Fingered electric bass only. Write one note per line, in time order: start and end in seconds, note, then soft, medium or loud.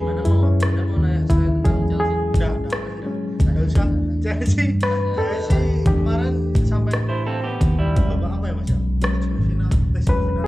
0.00 0.21 E2 medium
0.26 0.92 F#2 medium
0.97 1.27 D#2 medium
1.30 1.62 D#2 medium
1.66 2.35 E2 medium
2.35 3.36 G#2 medium
3.41 3.72 D#2 medium
3.76 4.42 E2 loud
4.47 5.17 G2 medium
5.17 5.48 E2 medium
5.51 5.83 D#2 medium
5.87 6.53 E2 loud
6.56 7.57 A2 medium
7.62 7.93 D#2 medium
7.97 8.63 E1 medium
8.68 9.34 B1 medium
9.38 9.69 G#1 medium
9.72 10.04 D#1 medium
10.08 10.46 E1 loud